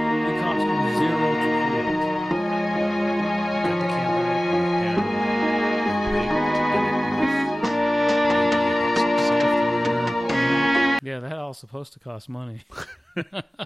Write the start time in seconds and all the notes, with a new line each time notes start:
Already playing: D#2 D#3 A#3 F#4 A#4 D#5 A#5
0.08 D#3
0.53 D#3 G#3
0.97 A#1 D#3 A#3
1.42 D#3
1.86 D#3 F#3
2.31 F2 F3 G#3 F4 C#5 G#5
2.76 F3
3.20 F3
3.64 G#1 F3
4.08 F3
4.53 F3
4.97 G#1 G#3 A#3 F#4 G#4 D#5
5.41 D#4
5.86 G#3
5.90 G#3
6.30 D#2 D#4
6.34 B3
6.74 G#3
7.19 C#4 D#4
7.63 A#1 A#3 D4 F4 A#4 D5 A#5, snare
8.07 A#3, snare
8.30 high tom
8.52 A#3, high tom
8.96 F2 A#3 D4, mid tom
9.18 mid tom
9.40 A#3, mid tom
9.85 A#3, floor tom
10.07 floor tom
10.29 A#1 A#2 F3 G#3 A#3 C#4 F4 A#4 C#5 G#5, kick, crash
10.52 G#3 C#4 F4
10.74 F4, ride
10.96 F4